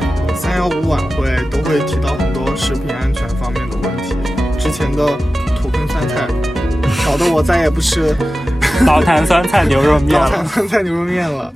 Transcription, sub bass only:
0.02 0.33 D#2 loud
0.83 1.04 F#2 medium
1.11 1.42 C#2 loud
1.53 1.62 A#1 medium
1.92 2.13 C#2 medium
2.20 2.51 F#1 loud
3.02 3.22 A#1 medium
3.29 3.60 F#1 medium
3.71 3.80 E1 medium
4.11 4.31 F#1 medium
4.38 4.69 B1 loud
5.20 5.40 D#2 medium
5.47 5.78 B1 loud
5.89 5.98 G#1 medium
6.29 6.49 G#1 medium
6.56 6.87 C#2 loud
7.38 7.58 E2 medium
7.65 7.96 B1 medium
8.07 8.17 G#1 medium
8.47 8.67 A#1 medium
8.74 9.06 D#2 loud
9.56 9.76 F#2 medium
9.83 10.15 C#2 medium
10.26 10.32 A#1 medium

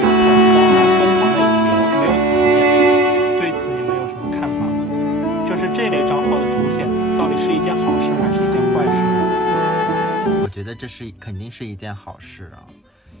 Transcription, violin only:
0.02 1.37 F#4 loud
1.38 2.08 E4 medium
2.06 3.87 F#4 medium
4.20 4.85 D4 soft
4.90 5.24 D4 soft
5.23 5.56 E4 soft
5.54 6.87 F#4 soft
6.88 8.16 F#4 soft
8.20 8.88 G4 soft
8.87 10.27 A4 soft
10.26 10.46 G4 soft

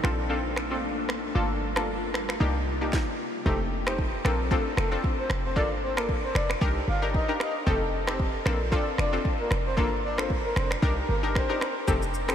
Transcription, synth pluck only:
0.03 0.28 C4 medium
0.03 0.28 D4 medium
0.03 0.28 F4 medium
0.03 0.28 A4 loud
0.29 0.46 C4 loud
0.29 0.47 D4 medium
0.29 0.47 F4 medium
0.29 0.47 A4 loud
0.71 0.85 C4 medium
0.71 0.85 D4 medium
0.71 0.86 F4 medium
0.71 0.86 A4 medium
1.35 1.52 A#3 medium
1.35 1.52 D4 medium
1.35 1.52 F4 medium
1.35 1.52 A4 loud
1.76 1.91 A#3 medium
1.76 1.91 D4 medium
1.76 1.91 F4 medium
1.76 1.91 A4 medium
2.40 2.57 A#3 medium
2.40 2.57 D4 medium
2.40 2.57 D#4 medium
2.40 2.57 G4 loud
2.81 2.96 A#3 medium
2.81 2.96 D4 medium
2.81 2.96 D#4 medium
2.81 2.96 G4 medium
3.46 3.63 A3 medium
3.46 3.63 C4 medium
3.46 3.63 D#4 medium
3.46 3.63 G4 loud
3.87 4.01 A3 medium
3.87 4.01 C4 medium
3.87 4.02 D#4 medium
3.87 4.02 G4 medium
4.25 4.49 C4 medium
4.25 4.49 D4 medium
4.25 4.49 F4 medium
4.25 4.49 A4 loud
4.51 4.68 C4 loud
4.51 4.68 D4 medium
4.51 4.68 F4 medium
4.51 4.68 A4 loud
4.92 5.06 C4 medium
4.92 5.06 D4 medium
4.92 5.07 F4 medium
4.92 5.07 A4 medium
5.56 5.73 A#3 medium
5.56 5.73 D4 medium
5.56 5.73 F4 medium
5.56 5.73 A4 loud
5.97 6.12 A#3 medium
5.97 6.12 D4 medium
5.97 6.12 F4 medium
5.97 6.12 A4 medium
6.61 6.78 D4 loud
6.61 6.78 D#4 medium
6.61 6.78 G4 medium
6.61 6.78 A#4 loud
7.02 7.17 D4 medium
7.02 7.17 D#4 medium
7.02 7.17 G4 medium
7.02 7.17 A#4 medium
7.28 7.43 D4 medium
7.28 7.43 D#4 medium
7.28 7.43 G4 medium
7.28 7.43 A#4 medium
7.66 7.83 C4 medium
7.66 7.83 D#4 medium
7.66 7.84 G4 medium
7.66 7.84 A4 loud
8.07 8.22 C4 medium
8.07 8.22 D#4 medium
8.07 8.22 G4 medium
8.07 8.22 A4 medium
8.46 8.70 C4 medium
8.46 8.70 D4 medium
8.46 8.70 F4 medium
8.46 8.70 A4 loud
8.72 8.89 C4 medium
8.72 8.89 D4 medium
8.72 8.89 F4 medium
8.72 8.89 A4 loud
9.13 9.27 C4 medium
9.13 9.28 D4 medium
9.13 9.28 F4 medium
9.13 9.28 A4 medium
9.77 9.94 A#3 medium
9.77 9.94 D4 medium
9.77 9.94 F4 medium
9.77 9.94 A4 loud
10.18 10.33 A#3 medium
10.18 10.33 D4 medium
10.18 10.33 F4 medium
10.18 10.33 A4 medium
10.82 10.99 D4 medium
10.82 10.99 D#4 medium
10.82 10.99 G4 medium
10.82 10.99 A#4 loud
11.23 11.38 D4 medium
11.23 11.38 D#4 medium
11.23 11.38 G4 medium
11.23 11.38 A#4 medium
11.49 11.64 D4 medium
11.49 11.64 D#4 medium
11.49 11.64 G4 medium
11.49 11.64 A#4 medium
11.87 12.04 C4 medium
11.87 12.04 D#4 medium
11.87 12.05 G4 medium
11.87 12.05 A4 loud
12.28 12.34 C4 medium
12.28 12.34 D#4 medium
12.28 12.34 G4 medium
12.28 12.34 A4 medium

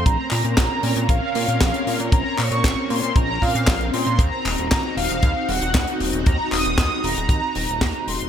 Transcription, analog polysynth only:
0.05 0.56 A#5 loud
0.57 1.10 A#5 loud
1.09 1.33 F5 loud
1.35 1.59 F5 loud
1.61 1.97 F5 loud
2.12 2.39 A#5 loud
2.38 2.92 C#6 loud
2.90 3.17 C6 loud
3.16 3.43 A#5 loud
3.42 3.90 F5 loud
3.93 4.20 C6 loud
4.20 4.70 A#5 loud
4.71 4.95 A#5 loud
4.97 5.50 F5 loud
5.49 5.97 F#5 loud
6.26 6.53 A#5 loud
6.52 6.77 D#6 loud
6.78 7.05 D#6 loud
7.04 8.11 A#5 loud
8.08 8.28 C6 loud

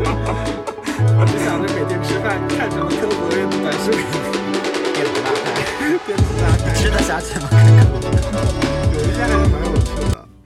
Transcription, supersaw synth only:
0.00 0.24 A3 medium
0.00 0.24 E4 medium
0.00 0.24 G#4 medium
0.00 0.24 B4 medium
0.00 0.24 C#5 medium
0.26 0.34 A3 medium
0.26 0.34 E4 medium
0.26 0.34 G#4 medium
0.26 0.34 B4 medium
0.26 0.34 C#5 medium
0.37 0.48 A3 medium
0.37 0.48 E4 medium
0.37 0.48 G#4 medium
0.37 0.48 B4 medium
0.37 0.48 E5 medium
0.98 1.26 A3 medium
0.98 1.26 E4 medium
0.98 1.26 G#4 medium
0.98 1.26 B4 medium
0.98 1.26 F#5 medium
1.28 1.87 D3 medium
1.28 1.87 D4 medium
1.28 1.87 E4 medium
1.28 1.87 F#4 medium
1.28 1.87 C#5 medium
1.90 1.99 D3 medium
1.90 1.99 D4 medium
1.90 1.99 E4 medium
1.90 1.99 F#4 medium
1.90 1.99 C#5 medium
2.00 2.28 D3 loud
2.00 2.28 D4 medium
2.00 2.28 E4 medium
2.00 2.28 F#4 medium
2.00 2.28 C#5 loud
2.30 2.48 D3 medium
2.30 2.48 D4 medium
2.30 2.48 E4 medium
2.30 2.48 F#4 medium
2.30 2.48 C#5 medium
2.51 2.69 D3 medium
2.51 2.69 D4 medium
2.51 2.69 E4 medium
2.51 2.69 F#4 medium
2.51 2.69 C#5 medium
2.71 2.89 D3 medium
2.71 2.89 D4 medium
2.71 2.89 E4 medium
2.71 2.89 F#4 medium
2.71 2.89 D5 medium
2.92 3.51 G3 medium
2.92 3.51 D4 medium
2.92 3.51 F#4 medium
2.92 3.51 A4 medium
2.92 3.51 B4 medium
3.53 3.61 G3 medium
3.53 3.61 D4 medium
3.53 3.61 F#4 medium
3.53 3.61 A4 medium
3.53 3.61 B4 medium
3.63 3.72 G3 medium
3.63 3.72 D4 medium
3.63 3.72 F#4 medium
3.63 3.72 A4 medium
3.63 3.72 D5 medium
3.73 4.32 G3 medium
3.73 4.32 D4 medium
3.73 4.32 F#4 medium
3.73 4.32 A4 medium
3.73 4.32 B4 medium
4.34 4.43 G3 medium
4.34 4.43 D4 medium
4.34 4.43 F#4 medium
4.34 4.43 A4 medium
4.34 4.43 B4 medium
4.45 4.53 G3 medium
4.45 4.53 D4 medium
4.45 4.53 F#4 medium
4.45 4.53 A4 medium
4.45 4.53 D5 medium
4.55 4.94 F#3 medium
4.55 4.94 D4 medium
4.55 4.94 F#4 medium
4.55 4.94 G#4 medium
4.55 4.94 B4 medium
4.96 5.35 F#3 medium
4.96 5.35 D4 medium
4.96 5.35 F#4 medium
4.96 5.35 G#4 medium
4.96 5.35 B4 medium
5.37 5.55 F#3 medium
5.37 5.56 D4 medium
5.37 5.55 F#4 medium
5.37 5.55 G#4 medium
5.37 5.56 B4 medium
5.57 5.76 F#3 medium
5.57 5.76 D4 medium
5.57 5.76 F#4 medium
5.57 5.76 G#4 medium
5.57 5.76 B4 medium
6.18 6.77 A3 medium
6.18 6.77 E4 medium
6.18 6.77 G#4 medium
6.18 6.77 B4 medium
6.18 6.77 C#5 medium
6.80 6.88 A3 medium
6.80 6.88 E4 medium
6.80 6.88 G#4 medium
6.80 6.88 B4 medium
6.80 6.88 C#5 loud
6.90 7.01 A3 medium
6.90 7.01 E4 medium
6.90 7.01 G#4 medium
6.90 7.01 B4 medium
6.90 7.01 E5 medium
7.51 7.79 A3 medium
7.51 7.79 E4 medium
7.51 7.79 G#4 medium
7.51 7.79 B4 medium
7.51 7.79 F#5 loud
7.82 8.40 D3 medium
7.82 8.40 D4 medium
7.82 8.40 E4 medium
7.82 8.40 F#4 medium
7.82 8.40 C#5 medium
8.43 8.52 D3 medium
8.43 8.52 D4 medium
8.43 8.52 E4 medium
8.43 8.52 F#4 medium
8.43 8.52 C#5 medium
8.53 8.81 D3 loud
8.53 8.81 D4 medium
8.53 8.81 E4 medium
8.53 8.81 F#4 medium
8.53 8.81 C#5 loud
8.84 9.02 D3 medium
8.84 9.02 D4 medium
8.84 9.02 E4 medium
8.84 9.02 F#4 medium
8.84 9.02 C#5 medium
9.04 9.22 D3 medium
9.04 9.22 D4 medium
9.04 9.22 E4 medium
9.04 9.22 F#4 medium
9.04 9.22 C#5 medium
9.24 9.42 D3 medium
9.24 9.42 D4 medium
9.24 9.42 E4 medium
9.24 9.42 F#4 medium
9.24 9.42 D5 medium
9.45 10.04 G3 medium
9.45 10.04 D4 medium
9.45 10.04 F#4 medium
9.45 10.04 A4 medium
9.45 10.04 B4 medium
10.06 10.13 G3 medium
10.06 10.13 D4 medium
10.06 10.13 F#4 medium
10.06 10.13 A4 medium
10.06 10.13 B4 medium

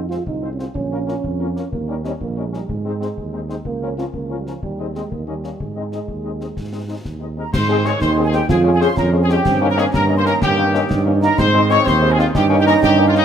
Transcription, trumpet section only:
0.10 0.15 C5 soft
0.43 0.49 C5 soft
0.58 0.64 C5 soft
0.91 0.97 A#4 soft
1.07 1.13 A#4 soft
1.40 1.46 A#4 soft
1.57 1.63 A#4 soft
1.89 1.95 A#4 soft
2.05 2.11 A#4 soft
2.37 2.43 A#4 soft
2.54 2.59 A#4 soft
2.87 2.92 C5 soft
3.02 3.08 C5 soft
3.34 3.40 C5 soft
3.50 3.56 C5 soft
3.81 3.87 A#4 soft
3.98 4.04 A#4 soft
4.30 4.36 A#4 soft
4.46 4.52 A#4 soft
4.79 4.85 D#5 soft
4.94 5.00 D#5 soft
5.27 5.33 D#5 soft
5.44 5.49 D#5 soft
5.76 5.82 D#5 soft
5.92 5.98 D#5 soft
6.24 6.30 D#5 soft
6.40 6.46 D#5 soft
6.72 6.78 D#5 soft
6.89 6.95 D#5 soft
7.21 7.27 D#5 soft
7.37 7.44 A#4 medium
7.37 7.42 D#5 soft
7.53 7.83 C5 loud
7.85 8.01 C#5 loud
8.01 8.12 C5 loud
8.26 8.30 G#4 loud
8.34 8.41 G4 loud
8.49 8.60 G#4 loud
8.74 8.78 G#4 loud
8.81 8.88 C5 loud
8.99 9.09 A#4 loud
9.23 9.26 G#4 loud
9.30 9.67 G4 loud
9.70 9.77 A#4 loud
9.77 9.85 G#4 loud
9.94 10.04 A#4 loud
10.18 10.22 C5 loud
10.25 10.33 A#4 loud
10.41 11.02 G4 loud
11.22 11.37 A#4 loud
11.38 11.68 C5 loud
11.70 11.86 C#5 loud
11.86 12.10 C5 loud
12.12 12.19 G#4 loud
12.19 12.26 F4 loud
12.35 12.46 G4 loud
12.60 12.63 G4 loud
12.66 12.73 A#4 loud
12.83 13.05 G4 loud
13.08 13.11 F4 loud
13.16 13.25 D#4 loud

